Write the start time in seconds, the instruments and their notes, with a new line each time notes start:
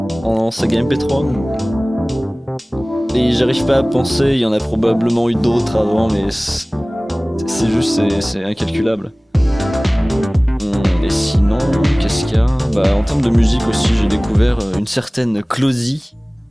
0.09 analog synth bass E2, analog polysynth G3 B3 D4 G4, open hi-hat
0.23 analog synth bass B1
0.59 analog synth bass E2, analog polysynth G3 B3 D4 A4, open hi-hat
0.97 analog synth bass E1
1.09 analog synth bass E2, open hi-hat
1.22 analog synth bass D2
1.33 analog synth bass C2, analog polysynth A3 C4 D4 E4
1.59 analog synth bass G2, open hi-hat
1.72 analog synth bass C2
1.98 analog synth bass E2
2.09 analog synth bass C2, analog polysynth A3 C4 D4 G4, open hi-hat
2.23 analog synth bass G2
2.34 analog synth bass C3
2.48 analog synth bass C3
2.59 open hi-hat
2.72 analog synth bass C2, analog polysynth A3 C4 D4 E4
3.09 analog synth bass D2, open hi-hat
3.33 analog polysynth F3 C4 D4 E4
3.59 analog synth bass A1, open hi-hat
3.73 analog synth bass D2
3.98 analog synth bass F2
4.09 analog synth bass D2, analog polysynth F3 C4 D4 F4, open hi-hat
4.23 analog synth bass A1
4.60 analog synth bass D2, open hi-hat
4.73 analog polysynth F3 C4 D4 E4
4.85 analog synth bass B2
5.10 open hi-hat
5.34 analog synth bass D2, analog polysynth G3 A3 C4 F4
5.59 analog synth bass A1, open hi-hat
5.73 analog synth bass D2
5.98 analog synth bass F2
6.09 analog synth bass D2, analog polysynth G3 A3 C4 G4, open hi-hat
6.23 analog synth bass A1
6.34 analog synth bass D1
6.48 analog synth bass D1
6.59 open hi-hat
6.72 analog synth bass D2, analog polysynth G3 A3 C4 F4
7.09 analog synth bass E2, open hi-hat
7.34 analog polysynth G3 B3 D4 E4
7.59 analog synth bass B1, open hi-hat
7.73 analog synth bass E2
7.98 analog synth bass G2
8.09 analog synth bass E2, analog polysynth G3 B3 D4 G4, open hi-hat
8.23 analog synth bass B1
8.60 analog synth bass E2, open hi-hat
8.72 analog polysynth G3 B3 D4 E4
9.34 analog synth bass C2, analog polysynth A3 C4 D4 E4, kick, closed hi-hat, crash, shaker
9.60 analog synth bass G2, open hi-hat, shaker
9.73 analog synth bass C2, open hi-hat, shaker
9.85 kick, snare, closed hi-hat, shaker
9.98 analog synth bass E2
10.09 analog synth bass C2, analog polysynth A3 C4 D4 G4, open hi-hat, shaker
10.23 analog synth bass G2, closed hi-hat, shaker
10.35 kick, closed hi-hat, shaker
10.48 analog synth bass C3
10.60 open hi-hat, shaker
10.72 analog synth bass C2, analog polysynth A3 C4 D4 E4, closed hi-hat, shaker
10.84 kick, snare, closed hi-hat, shaker
11.09 analog synth bass D2, open hi-hat, shaker
11.23 closed hi-hat, shaker
11.33 analog polysynth F3 C4 D4 E4, kick, closed hi-hat, shaker
11.59 analog synth bass A1, open hi-hat, shaker
11.73 analog synth bass D2, closed hi-hat, shaker
11.84 kick, snare, closed hi-hat, shaker
11.98 analog synth bass F2
12.09 analog synth bass D2, analog polysynth F3 C4 D4 F4, snare, open hi-hat, shaker
12.22 analog synth bass A1, closed hi-hat, shaker
12.34 kick, closed hi-hat, shaker
12.48 open hi-hat
12.60 analog synth bass D2, open hi-hat, shaker
12.72 analog polysynth F3 C4 D4 E4, closed hi-hat, shaker
12.84 kick, snare, closed hi-hat, shaker
12.98 analog synth bass D1
13.10 analog synth bass D2, open hi-hat, shaker
13.23 analog synth bass C2, closed hi-hat, shaker
13.34 analog polysynth G3 A3 C4 F4, kick, closed hi-hat, shaker
13.60 analog synth bass A1, open hi-hat, shaker
13.73 analog synth bass D2, open hi-hat, shaker
13.85 kick, snare, closed hi-hat, shaker
13.98 analog synth bass F2
14.09 analog synth bass D2, analog polysynth G3 A3 C4 G4, open hi-hat, shaker
14.23 analog synth bass A1, closed hi-hat, shaker
14.35 kick, closed hi-hat, shaker
14.48 analog synth bass D1
14.60 open hi-hat, shaker
14.72 analog synth bass D2, analog polysynth G3 A3 C4 F4, closed hi-hat, shaker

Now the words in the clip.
en saga MP3. Hmm. Et j'arrive pas à penser, il y en a probablement eu d'autres avant, mais c'est juste, c'est incalculable. Hum, et sinon, qu'est-ce qu'il y a? Bah, en termes de musique aussi, j'ai découvert euh, une certaine Closy,